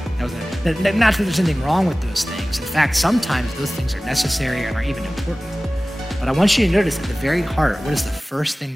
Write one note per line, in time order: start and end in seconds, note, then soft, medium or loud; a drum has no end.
0.06 0.39 E2 loud
0.06 0.38 E3 medium
0.06 0.38 A3 medium
0.06 0.38 B3 medium
0.06 0.38 A4 medium
0.06 0.38 B4 medium
0.06 kick loud
0.06 closed hi-hat medium
0.18 closed hi-hat soft
0.29 open hi-hat loud
0.41 0.73 E2 loud
0.41 0.73 E3 loud
0.41 0.73 A3 medium
0.41 0.73 B3 medium
0.41 0.73 A4 medium
0.41 0.73 D5 loud
0.41 closed hi-hat medium
0.52 kick loud
0.52 snare loud
0.52 closed hi-hat medium
0.64 closed hi-hat soft
0.76 1.08 E2 loud
0.76 1.08 E3 loud
0.76 1.08 A3 medium
0.76 1.08 B3 medium
0.76 1.08 A4 medium
0.76 1.08 B4 loud
0.76 open hi-hat loud
0.87 closed hi-hat medium
0.99 kick loud
0.99 closed hi-hat medium
1.11 1.55 E2 medium
1.11 1.54 E3 medium
1.11 1.54 A3 medium
1.11 1.54 B3 medium
1.11 1.54 A4 medium
1.11 1.54 B4 medium
1.11 closed hi-hat soft
1.22 open hi-hat loud
1.34 closed hi-hat medium
1.45 kick loud
1.45 snare loud
1.45 closed hi-hat medium
1.57 1.90 E2 loud
1.57 1.89 E3 medium
1.57 1.89 A3 medium
1.57 1.89 B3 medium
1.57 1.89 A4 medium
1.57 1.89 D5 medium
1.57 closed hi-hat soft
1.69 open hi-hat loud
1.80 closed hi-hat medium
1.92 2.25 E2 loud
1.92 2.24 A3 medium
1.92 2.24 B3 medium
1.92 2.24 A4 medium
1.92 2.24 B4 medium
1.92 kick loud
1.92 closed hi-hat medium
2.04 open hi-hat medium
2.15 open hi-hat loud
2.27 2.60 E2 loud
2.27 2.59 E3 loud
2.27 2.59 A3 medium
2.27 2.59 B3 medium
2.27 2.59 A4 medium
2.27 2.59 D5 loud
2.27 closed hi-hat medium
2.38 kick loud
2.38 snare loud
2.38 closed hi-hat medium
2.50 closed hi-hat soft
2.62 2.94 E2 loud
2.62 2.94 E3 medium
2.62 2.94 A3 medium
2.62 2.94 B3 medium
2.62 2.94 A4 medium
2.62 2.94 B4 loud
2.62 open hi-hat loud
2.73 closed hi-hat medium
2.85 kick loud
2.85 closed hi-hat medium
2.85 reverse cymbal medium
2.97 3.06 E2 loud
2.97 3.06 E3 medium
2.97 3.06 A3 medium
2.97 3.06 B3 medium
2.97 3.06 A4 medium
2.97 3.06 B4 medium
2.97 snare soft
2.97 closed hi-hat soft
3.08 3.41 E2 medium
3.08 3.40 E3 medium
3.08 3.40 A3 medium
3.08 3.40 B3 medium
3.08 3.40 A4 medium
3.08 3.40 D5 medium
3.08 open hi-hat loud
3.20 closed hi-hat medium
3.31 kick loud
3.31 snare loud
3.31 closed hi-hat medium
3.43 3.76 E2 loud
3.43 3.73 E3 loud
3.43 3.73 A3 medium
3.43 3.73 B3 medium
3.43 3.73 A4 medium
3.43 3.73 C#5 loud
3.43 closed hi-hat soft
3.55 open hi-hat loud
3.66 closed hi-hat medium
3.78 4.11 A1 loud
3.78 4.10 E3 medium
3.78 4.10 A3 medium
3.78 4.10 C#4 medium
3.78 4.10 A4 medium
3.78 4.10 C#5 medium
3.78 kick loud
3.78 closed hi-hat medium
3.90 closed hi-hat soft
4.01 4.26 F#5 loud
4.01 open hi-hat loud
4.13 4.46 A1 loud
4.13 4.45 E3 loud
4.13 4.45 A3 medium
4.13 4.45 C#4 medium
4.13 4.45 A4 medium
4.13 4.45 F#5 loud
4.13 closed hi-hat medium
4.24 4.70 E5 loud
4.24 kick loud
4.24 snare loud
4.24 closed hi-hat medium
4.36 closed hi-hat soft
4.48 4.80 A1 loud
4.48 4.80 E3 medium
4.48 4.80 A3 medium
4.48 4.80 C#4 medium
4.48 4.80 A4 medium
4.48 4.80 C#5 loud
4.48 open hi-hat loud
4.60 closed hi-hat medium
4.71 5.14 C#5 medium
4.71 kick loud
4.71 closed hi-hat medium
4.83 5.27 A1 loud
4.83 5.26 E3 medium
4.83 5.27 A3 medium
4.83 5.27 C#4 medium
4.83 5.26 A4 medium
4.83 5.26 C#5 medium
4.83 closed hi-hat soft
4.94 open hi-hat loud
5.06 closed hi-hat medium
5.18 kick loud
5.18 snare loud
5.18 closed hi-hat medium
5.29 5.62 A1 loud
5.29 5.61 E3 medium
5.29 5.61 A3 medium
5.29 5.61 C#4 medium
5.29 5.61 A4 medium
5.29 5.61 F#5 medium
5.29 closed hi-hat soft
5.41 6.30 C#5 loud
5.41 open hi-hat loud
5.53 closed hi-hat medium
5.64 5.97 A1 loud
5.64 5.96 E3 medium
5.64 5.96 A3 medium
5.64 5.96 C#4 medium
5.64 5.96 A4 medium
5.64 5.96 C#5 medium
5.64 kick loud
5.64 closed hi-hat medium
5.76 open hi-hat medium
5.87 open hi-hat loud
5.99 6.32 A1 loud
5.99 6.31 E3 loud
5.99 6.31 A3 medium
5.99 6.31 C#4 medium
5.99 6.31 A4 medium
5.99 6.31 F#5 loud
5.99 closed hi-hat soft
6.11 kick loud
6.11 snare loud
6.11 closed hi-hat medium
6.22 closed hi-hat soft
6.34 6.67 A1 loud
6.34 6.66 E3 medium
6.34 6.66 A3 medium
6.34 6.66 C#4 medium
6.34 6.66 A4 medium
6.34 6.66 C#5 loud
6.34 open hi-hat loud
6.46 closed hi-hat medium
6.57 kick loud
6.57 closed hi-hat medium
6.69 7.13 A1 medium
6.69 7.13 E3 medium
6.69 7.13 A3 medium
6.69 7.13 C#4 medium
6.69 7.13 A4 medium
6.69 7.13 C#5 medium
6.69 snare soft
6.69 closed hi-hat soft
6.80 open hi-hat loud
6.92 closed hi-hat medium
7.04 kick loud
7.04 snare loud
7.04 closed hi-hat medium
7.15 7.48 A1 loud
7.15 7.47 E3 medium
7.15 7.47 A3 medium
7.15 7.47 C#4 medium
7.15 7.47 A4 medium
7.15 7.47 F#5 medium
7.15 closed hi-hat soft
7.27 7.75 E5 loud
7.27 open hi-hat loud
7.39 closed hi-hat medium
7.50 7.83 G1 loud
7.50 7.82 G3 medium
7.50 7.82 B3 medium
7.50 7.82 D4 medium
7.50 7.82 B4 medium
7.50 7.82 D5 medium
7.50 kick loud
7.50 closed hi-hat soft
7.62 closed hi-hat soft
7.74 7.98 F#5 loud
7.74 open hi-hat loud
7.85 8.18 G1 loud
7.85 8.17 G3 loud
7.85 8.17 B3 medium
7.85 8.17 D4 medium
7.85 8.17 B4 medium
7.85 8.17 G5 loud
7.85 closed hi-hat medium
7.97 8.21 E5 loud
7.97 kick loud
7.97 snare loud
7.97 closed hi-hat medium
8.08 closed hi-hat soft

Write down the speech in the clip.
that was their, not that there's anything wrong with those things. In fact, sometimes those things are necessary and are even important. But I want you to notice at the very heart, what is the first thing